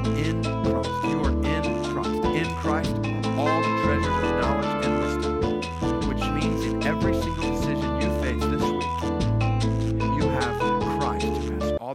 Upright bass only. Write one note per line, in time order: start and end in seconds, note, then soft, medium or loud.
0.00 0.58 A1 medium
0.64 1.20 E1 medium
1.23 2.17 D2 medium
2.24 2.79 E2 loud
2.83 3.77 A1 medium
3.83 4.39 E1 loud
4.43 5.36 D2 medium
5.41 5.79 E2 medium
5.82 6.01 B1 medium
6.01 6.95 A1 medium
7.02 7.58 E1 medium
7.60 8.55 D2 medium
8.60 9.17 E2 medium
9.20 10.14 A1 medium
10.20 10.76 E1 medium
10.81 11.75 D2 medium